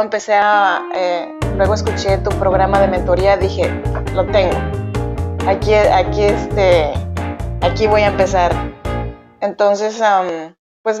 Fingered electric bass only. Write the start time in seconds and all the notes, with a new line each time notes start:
1.43 A#1
1.65 F2
2.09 A#1
2.31 F1
2.54 C2
2.97 A#1
3.41 F2
3.85 A#1
4.07 G#1
4.29 G1
4.52 D#2
4.74 G#2
4.95 A#1
5.18 F2
5.62 A#1
5.84 F1
6.07 C2
6.51 A#1
6.95 F2
7.40 A#1
7.62 G#1
7.85 F1
8.29 A1
8.52 A#1
8.85 A#1